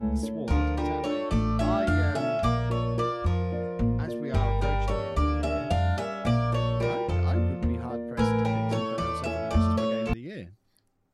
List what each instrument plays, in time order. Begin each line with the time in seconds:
Already playing: upright bass C#2, bouzouki E3 A4, nylon-string guitar A3 E4 A4 C#5
0.22 nylon-string guitar E4 A4 C#5
0.48 upright bass D2, nylon-string guitar D3, bouzouki F3 A#4
0.77 bouzouki G3 A#4, nylon-string guitar D4 F4 A4
1.04 bouzouki A3 C#5, nylon-string guitar D4 F4 A4
1.31 upright bass A1, bouzouki A3 D5, nylon-string guitar A3
1.59 bouzouki C#4 E5, nylon-string guitar D4 F4 A4
1.87 upright bass F2, nylon-string guitar D3, bouzouki D4 F5
2.14 bouzouki C#4 E5, nylon-string guitar D4 F4 A4
2.42 upright bass A#1, nylon-string guitar A#3, bouzouki A#3 D5
2.70 bouzouki A3 C#5, nylon-string guitar F4 A#4 D5
2.97 bouzouki A#3 D5, nylon-string guitar F4 A#4 D5
3.24 upright bass F2, nylon-string guitar F3, bouzouki F3 A#4
3.52 nylon-string guitar F4 A#4 D5
3.79 upright bass A1, nylon-string guitar A#3
4.07 nylon-string guitar F4 A#4 D5
4.34 upright bass G1, nylon-string guitar G3, bouzouki G3 A#4
4.61 bouzouki G3 A#4, nylon-string guitar G4 A#4 D5
4.88 bouzouki A3 C#5, nylon-string guitar G4 A#4 D5
5.16 upright bass D2, nylon-string guitar D3, bouzouki A#3 D5
5.43 bouzouki C#4 E5, nylon-string guitar G4 A#4 D5
5.70 upright bass F2, nylon-string guitar G3, bouzouki D4 F5
5.97 bouzouki C#4 E5, nylon-string guitar G4 A#4 D5
6.25 upright bass A#1, bouzouki A#3 D5, nylon-string guitar A#3
6.52 bouzouki A3 C#5, nylon-string guitar F4 A#4 D5
6.80 bouzouki G3 A#4, nylon-string guitar F4 A#4 D5
7.08 upright bass F2, nylon-string guitar F3, bouzouki F3 A4
7.34 nylon-string guitar A#3 F4 D5
7.61 upright bass E2, nylon-string guitar A#3
7.89 nylon-string guitar F4 A#4 D5
8.17 upright bass A1, bouzouki E3 A#4, nylon-string guitar A3
8.44 bouzouki G3 A#4, nylon-string guitar E4 A4 C#5
8.71 bouzouki A3 C#5, nylon-string guitar E4 A4 C#5
8.98 upright bass E2, nylon-string guitar E3, bouzouki A3 D5
9.24 bouzouki C#4 E5, nylon-string guitar E4 A4 C#5
9.51 upright bass F2, bouzouki A3 D5, nylon-string guitar A3
9.77 bouzouki A3 C#5
9.81 nylon-string guitar E4 A4 C#5
10.06 upright bass A#1, bouzouki F3 A4, nylon-string guitar A#3